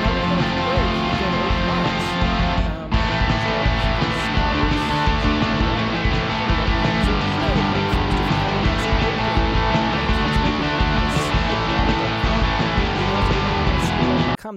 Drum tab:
CC |----------------|------------x---|x-x-x-x-x-x-x-x-|x-x-x-x-x-x-x-x-|
HH |o-o-o-o-o-o-o-o-|o-o-o-o-o-o-----|----------------|----------------|
SD |----o-------o---|----o--o--------|----o-------o---|----o-------o---|
BD |o-------o-------|o-------o-o-o---|o--o----o-o-----|o--o----o-o---o-|

CC |x-x-x-x-x-x-x-x-|x-x-x-x-x-x-x-x-|x-x-x-x-x-x-x-x-|x-x-x-x-x-x-x-x-|
HH |----------------|----------------|----------------|----------------|
SD |----o-------o---|----o-------o---|----o-------o---|----o-------o---|
BD |---o----o-o---o-|---o----o-o-----|o--o----o-o-----|o--o----o-o---o-|

CC |x-x-x-x-x-x-x-x-|x-x-x-x---------|
HH |----------------|----------------|
SD |----o-------o---|----o---o-o-o-o-|
BD |---o----o-o---o-|---o----o-------|